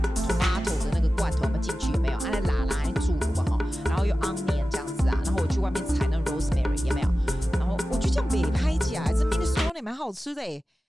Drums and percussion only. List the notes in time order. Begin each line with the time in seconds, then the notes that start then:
0.04 cross-stick, closed hi-hat
0.16 open hi-hat, cabasa
0.30 cross-stick, open hi-hat, cabasa
0.42 kick, clap, closed hi-hat, cabasa
0.55 closed hi-hat
0.67 cross-stick, open hi-hat, cabasa
0.80 closed hi-hat, cabasa
0.93 kick, cabasa
1.18 cross-stick, cabasa
1.32 cabasa
1.43 kick, cross-stick, cabasa
1.69 cross-stick, cabasa
1.83 cabasa
1.94 kick, cabasa
2.08 cross-stick
2.20 cabasa
2.33 cross-stick, cabasa
2.45 kick, cabasa
2.71 cross-stick, cabasa
2.84 cabasa
2.96 kick, cross-stick, cabasa
3.21 cross-stick, cabasa
3.35 cabasa
3.47 kick, cabasa
3.60 cross-stick
3.73 cabasa
3.86 cross-stick, cabasa
3.98 kick, cabasa
4.23 cross-stick, cabasa
4.37 cabasa
4.48 kick, cross-stick, cabasa
4.74 cross-stick, cabasa
4.88 cabasa
4.99 kick, cabasa
5.12 cross-stick
5.25 cabasa
5.38 cross-stick, cabasa
5.50 kick, cabasa
5.75 cross-stick, cabasa
5.89 cabasa
6.01 kick, cross-stick, cabasa
6.26 cross-stick, cabasa
6.40 cabasa
6.52 kick, cabasa
6.65 cross-stick
6.77 cabasa
6.91 cross-stick, cabasa
7.03 kick, cabasa
7.28 cross-stick, cabasa
7.42 cabasa
7.53 kick, cross-stick, cabasa
7.79 cross-stick, cabasa
7.93 cabasa
8.04 kick, cabasa
8.18 cross-stick
8.30 cabasa
8.43 cross-stick, cabasa
8.55 kick, cabasa
8.81 cross-stick, cabasa
8.95 cabasa
9.06 kick, closed hi-hat, cabasa
9.20 closed hi-hat
9.32 cross-stick, cabasa
9.45 closed hi-hat, cabasa
9.57 kick, cross-stick, clap, closed hi-hat, cabasa